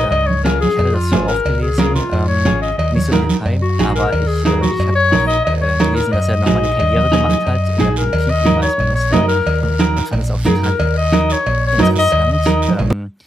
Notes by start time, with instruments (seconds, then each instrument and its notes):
0.10 fingered electric bass C#2, clarinet D#5, cowbell, high conga, long guiro
0.26 clarinet C#5, high conga
0.44 clean electric guitar C#4 F4 G#4, clarinet A#4, cowbell, high conga, short guiro
0.61 clarinet G#4, high conga, short guiro
0.79 fingered electric bass F2, cowbell, high conga, long guiro
0.94 clarinet F4
1.12 fingered electric bass G#1, clean electric guitar C#4 F4 G#4, cowbell, high conga, low timbale, short guiro
1.28 clarinet A#4, short guiro
1.45 fingered electric bass C#2, cowbell, high conga, long guiro
1.62 clarinet G#4
1.78 clean electric guitar C#4 F4 A#4, clarinet G#4, cowbell, high conga, short guiro
1.95 clarinet F4, low conga, short guiro
2.12 fingered electric bass F2, cowbell, high conga, long guiro
2.28 clarinet C#5
2.45 fingered electric bass G#1, clean electric guitar C#4 F4 G#4, cowbell, high conga, low conga, short guiro
2.62 clarinet D#5, short guiro
2.77 fingered electric bass D#2, clarinet D#5, cowbell, high conga, long guiro
2.95 clarinet C#5, high conga
3.12 clean electric guitar D#4 F#4 A#4, clarinet A#4, cowbell, high conga, short guiro
3.29 high conga, short guiro
3.45 fingered electric bass F#2, cowbell, high conga, long guiro
3.62 clarinet F#4
3.79 fingered electric bass A#1, clean electric guitar D#4 F#4 G#4, cowbell, high conga, short guiro
3.95 clarinet A#4, short guiro
4.13 fingered electric bass D#2, cowbell, high conga, long guiro
4.27 clarinet G#4
4.45 clean electric guitar D#4 F#4 A#4, clarinet G#4, cowbell, high conga, short guiro
4.61 clarinet F#4, high conga, low conga, short guiro
4.79 fingered electric bass F#2, cowbell, high conga, long guiro
4.95 clarinet C#5
5.12 fingered electric bass A#1, clean electric guitar D#4 F#4 A#4, cowbell, high conga, low conga, short guiro
5.27 clarinet D#5, short guiro
5.45 fingered electric bass D#2, clarinet D#5, cowbell, high conga, long guiro
5.61 clarinet C#5
5.80 clean electric guitar D#4 F#4 A#4, cowbell, high conga, short guiro
5.95 clarinet A#4, short guiro
6.12 fingered electric bass F#2, clarinet D#5, cowbell, high conga, long guiro
6.46 fingered electric bass A#1, clean electric guitar D#4 F#4 G#4, cowbell, high conga, low timbale, short guiro
6.63 short guiro
6.80 fingered electric bass D#2, cowbell, high conga, long guiro
6.97 high conga
7.12 clean electric guitar D#4 F#4 G#4, cowbell, high conga, short guiro
7.29 high conga, low conga, short guiro
7.47 fingered electric bass F#2, cowbell, high conga, long guiro
7.79 fingered electric bass A#1, clean electric guitar D#4 F#4 G#4, clarinet G#4, cowbell, high conga, low conga, short guiro
7.96 clarinet A#4, short guiro
8.13 fingered electric bass D#2, cowbell, high conga, long guiro
8.30 clarinet D#5
8.45 clean electric guitar D#4 F#4 A#4, cowbell, high conga, short guiro
8.62 clarinet C#5, short guiro
8.79 fingered electric bass A#1, cowbell, high conga, long guiro
8.95 clarinet C#5
9.12 fingered electric bass F#2, clean electric guitar D#4 F#4 A#4, clarinet D#5, cowbell, high conga, low timbale, short guiro
9.28 clarinet A#4, short guiro
9.46 fingered electric bass D#2, cowbell, high conga, long guiro
9.62 clarinet A#4, low conga
9.79 clean electric guitar D#4 F#4 A#4, cowbell, high conga, short guiro
9.97 short guiro
10.13 fingered electric bass A#1, cowbell, high conga, long guiro
10.45 fingered electric bass F#2, clean electric guitar D#4 F#4 A#4, clarinet G#4, cowbell, high conga, low conga, short guiro
10.63 clarinet A#4, short guiro
10.79 fingered electric bass D#2, cowbell, high conga, long guiro
10.97 clarinet D#5
11.12 clean electric guitar D#4 F#4 A#4, cowbell, high conga, short guiro
11.30 clarinet C#5, short guiro
11.46 fingered electric bass A#1, cowbell, high conga, long guiro
11.66 clarinet C#5
11.79 fingered electric bass F#2, clean electric guitar D#4 F#4 A#4, clarinet D#5, cowbell, high conga, low timbale, short guiro
11.96 clarinet D#5, short guiro
12.12 fingered electric bass D#2, cowbell, high conga, long guiro
12.33 clarinet D#5
12.46 clean electric guitar D#4 F#4 A#4, cowbell, high conga, short guiro
12.62 short guiro
12.68 high conga
12.79 fingered electric bass A#1, cowbell, low conga, long guiro